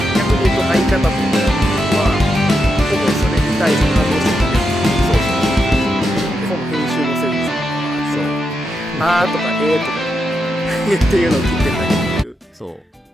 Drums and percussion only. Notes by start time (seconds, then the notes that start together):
0.15 snare, crash
0.29 kick, crash
0.45 kick, crash
0.59 crash
0.74 snare, crash
0.89 kick, crash
1.04 kick, crash
1.18 crash
1.33 snare, crash
1.47 kick, crash
1.62 kick, crash
1.77 crash
1.91 snare, crash
2.06 kick, crash
2.20 kick, crash
2.35 crash
2.49 snare, crash
2.64 kick, crash
2.79 kick, crash
2.93 crash
3.07 snare, crash
3.22 kick, crash
3.37 kick, crash
3.52 crash
3.67 snare, crash
3.81 kick, crash
3.96 kick, crash
4.11 crash
4.26 snare, crash
4.40 kick, crash
4.55 kick, crash
4.70 crash
4.84 snare, crash
4.99 kick, crash
5.14 kick, crash
5.28 crash
5.43 snare, crash
5.57 kick, crash
5.72 kick, snare
6.02 snare
6.17 snare
11.01 kick, crash
11.31 snare, open hi-hat
11.45 kick
11.60 kick, open hi-hat
11.90 snare, open hi-hat
12.19 kick, open hi-hat